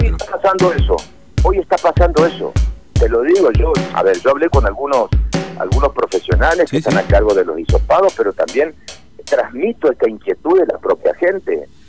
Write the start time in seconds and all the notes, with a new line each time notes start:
0.00 kick
0.19 closed hi-hat
0.59 snare, closed hi-hat
0.78 kick
0.98 closed hi-hat
1.38 kick, closed hi-hat
1.77 closed hi-hat
1.97 kick
2.17 snare, closed hi-hat
2.56 kick, closed hi-hat
2.96 kick, closed hi-hat
3.35 closed hi-hat
3.55 kick
3.75 snare, closed hi-hat
4.14 closed hi-hat
4.54 kick, closed hi-hat
4.93 closed hi-hat
5.13 kick
5.33 snare, closed hi-hat
5.72 kick, closed hi-hat
6.12 closed hi-hat
6.32 kick
6.51 closed hi-hat
6.90 snare, closed hi-hat
7.10 kick
7.30 closed hi-hat
7.69 kick, closed hi-hat
8.09 closed hi-hat
8.48 closed hi-hat
8.88 closed hi-hat
9.27 closed hi-hat